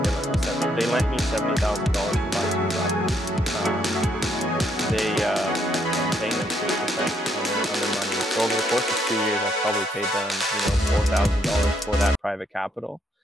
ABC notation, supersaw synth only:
X:1
M:4/4
L:1/16
Q:"Swing 16ths" 1/4=158
K:C#m
V:1 name="Supersaw synth"
[CGBde]3 [CGBde]3 [CGBde] z2 [CGBde]4 [CGBde]3 | [F,FGAe]3 [F,FGAe]3 [F,FGAe] z2 [F,FGAe]4 [F,FGAg]3 | [F,FGAe]3 [F,FGAe]3 [F,FGAe] z2 [F,FGAe] [F,FGAf] z2 [E,B,Gcdg]3 | [E,B,Gcdf]3 [E,B,Gcdf]3 [E,B,Gcdf] z2 [E,B,Gcdf]4 [E,B,Gcdb]3 |
[E,B,Gcdf]3 [E,B,Gcdf]3 [E,B,Gcdf] z2 [E,B,Gcdf]4 [A,ABcb]3 | [A,ABcf]3 [A,ABcf]3 [A,ABcf] z2 [A,ABcf]4 [A,ABcb]3 | [A,ABcf]3 [A,ABcf]3 [A,ABcf] z2 [A,ABcf] [A,ABca] z2 [A,ABca]3 | [CGBde]3 [CGBde]3 [CGBde] z2 [CGBde] [CGBde] z2 [CGBde]3 |]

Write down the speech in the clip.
They let me se- they lent me seventy thousand dollars to buy two properties. Um, they uh, I, been paying them six percent on their on their money. So over the course of two years, I've probably paid them you know four thousand dollars for that private capital.